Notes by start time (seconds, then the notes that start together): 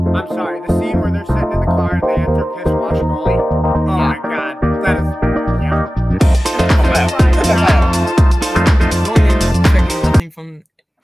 Already playing: F2 F4 D#5 A5
0.06 A3 D#4 F4 C5, muted clean electric guitar stroke, shaker
0.20 shaker
0.30 A3 D#4 F4 C5, muted clean electric guitar stroke, shaker
0.44 F4 A4 C5, shaker
0.56 shaker
0.69 F2 A3 D#4 F4 A4 C5 D#5, shaker
0.80 shaker
0.93 F2 A3 D#4 F4 C5, shaker
1.04 F2, shaker
1.19 shaker
1.29 C2 A3 D#4 F4 C5, muted clean electric guitar stroke, shaker
1.42 F4 A4 D#5, shaker
1.54 F1, shaker
1.67 F2 A3 D#4 F4 C5, shaker
1.78 F4 A4 D#5, shaker
1.92 F2, shaker
2.02 A#3 D#4 G4 A#4 C5 A#5, muted fingered electric bass stroke, shaker
2.16 D#2, shaker
2.27 D#2 A#3 D#4 G4 C5, shaker
2.41 D#4 A#4 C5, shaker
2.53 shaker
2.65 D#2 A#3 D#4 G4 A#4 C5, shaker
2.77 shaker
2.90 D#2 A#3 D#4 G4 C5, shaker
3.01 D#2, shaker
3.15 shaker
3.25 A#1 A#3 D#4 G4 C5, muted clean electric guitar stroke, shaker
3.39 D#4 A#4 D5, shaker
3.50 D#2, shaker
3.63 A#3 D#4 G4 C5, shaker
3.74 D#2 D#4 A#4 C5, shaker
3.99 A#3 D#4 G4 C5, muted clean electric guitar stroke, shaker
4.14 shaker
4.24 A#3 D#4 G4 D5 G5, muted clean electric guitar stroke, shaker
4.38 D#4 G4 D5, shaker
4.49 shaker
4.62 D#2 A#3 D#4 G4 D5, shaker
4.74 shaker
4.86 D#2 A#3 D#4 G4 D5, shaker
4.98 D#2, shaker
5.12 shaker
5.22 A#1 A#3 D#4 G4 D5, muted clean electric guitar stroke, shaker
5.36 D#4 G4 D5, shaker
5.47 A#1, shaker
5.61 D#2, shaker
5.71 A#3 D#4 G4 D5 D#5, shaker
5.86 shaker
5.96 A#1, muted clean electric guitar stroke, shaker
6.10 G2, shaker
6.20 F2 A3 D#4 F4 C5 D#5 A5, kick, closed hi-hat, crash, shaker
6.35 closed hi-hat, shaker
6.45 D#4 F4 A4 C5, open hi-hat, shaker
6.59 F2 A3 D#4 F4 C5, closed hi-hat, shaker
6.70 kick, clap, closed hi-hat, shaker
6.83 F2 A3 D#4 F4 A4 C5, shaker
6.95 F2, open hi-hat, shaker
7.08 closed hi-hat, shaker
7.19 F1 A3 D#4 F4 C5, kick, closed hi-hat, shaker
7.33 D#4 F4 A4 C5, closed hi-hat, shaker
7.44 F2, open hi-hat, shaker
7.58 closed hi-hat, shaker
7.68 F2 A3 D#4 F4 D5, kick, clap, closed hi-hat, shaker
7.82 D#4 F4 A4 C5, closed hi-hat
7.93 open hi-hat, shaker
8.07 shaker
8.17 A3 D#4 F4 C5 D5, kick, closed hi-hat, shaker
8.31 closed hi-hat, shaker
8.42 D#4 F4 A4 C5, open hi-hat, shaker
8.55 F2 A3 D#4 F4 C5, closed hi-hat, shaker
8.67 kick, clap, closed hi-hat, shaker
8.80 F2 A3 D#4 F4 A4 C5, shaker
8.91 F2, open hi-hat, shaker
9.05 closed hi-hat, shaker
9.15 C2 A3 D#4 F4 C5, kick, closed hi-hat, shaker
9.29 D#4 F4 A4 C5, closed hi-hat, shaker
9.40 F1, open hi-hat, shaker
9.54 F2, closed hi-hat, shaker
9.65 A3 D#4 F4 D5, muted clean electric guitar stroke, kick, clap, closed hi-hat, shaker
9.78 F2 D#4 F4 A4 C5, closed hi-hat
9.89 D#4 G4 A#4 C5 A#5, muted fingered electric bass stroke, open hi-hat, shaker
10.03 D#2, shaker
10.14 A#3 D#4 G4 C5, kick, closed hi-hat, shaker